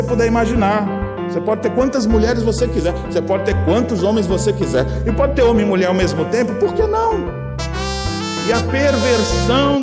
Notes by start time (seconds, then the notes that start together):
Already playing: C2
0.08 E3 E4 E5
0.39 G3 G4 C5
0.55 G2 E3 E4 E5
0.86 G3 G4 C5
1.01 G2 G3 G4 C5
1.17 F3 F4 F5
1.49 B3 B4 D5
1.63 F3 F4 F5
1.78 D2 B3 B4 D5
2.09 D2 F3 F4 F5
2.26 C2 B3 B4 D5
2.58 E3 E4 E5
2.89 G3 G4 C5
3.05 G2 E3 E4 E5
3.36 G3 G4 C5
3.51 F2 G3 G4 C5
3.67 E3 E4 E5
3.98 A3 A4 C5
4.14 E3 E4 E5
4.29 C2 A3 A4 C5
4.61 E3 E4 E5
4.76 C2 A3 A4 C5
5.08 E3 E4 E5
5.41 G3 G4 C5
5.54 G2 E3 E4 E5
5.86 G3 G4 C5
6.01 G2 G3 G4 C5
6.17 F3 F4 F5
6.48 B3 B4 D5
6.64 F3 F4 F5
6.79 D2 B3 B4 D5
7.11 D2 F3 F4 F5
7.26 C2 B3 B4 D5
7.58 E3 E4 E5
7.73 G3 G4 C5
8.04 G2 E3 E4 E5
8.21 A4
8.37 E3 E4 E5
8.51 F2 G4
8.68 A3 F4 A4 C5
9.00 A3 A4 C5
9.29 C2 F3 F4 F5
9.62 A3 A4 C5